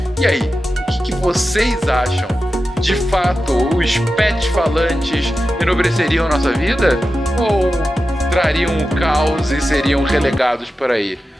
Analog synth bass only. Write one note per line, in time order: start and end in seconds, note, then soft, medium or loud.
0.17 0.32 F#2 medium
0.64 0.79 F#1 loud
1.11 1.27 F#1 medium
1.59 1.74 F#1 medium
2.06 2.21 F#2 medium
2.53 2.68 F#1 loud
3.00 3.16 F#1 medium
3.48 3.63 A#1 medium
3.95 4.10 A#2 medium
4.42 4.57 A#1 loud
4.89 5.05 A#1 medium
5.37 5.52 A#1 loud
5.84 5.99 A#2 medium
6.31 6.46 A#1 loud
6.79 6.94 A#1 medium
7.26 7.41 C#2 medium
7.73 7.88 G#1 medium
8.20 8.35 C#2 loud
8.67 8.82 C#2 loud
9.15 9.30 C#2 medium
9.62 9.77 G#1 medium
10.09 10.24 C#2 loud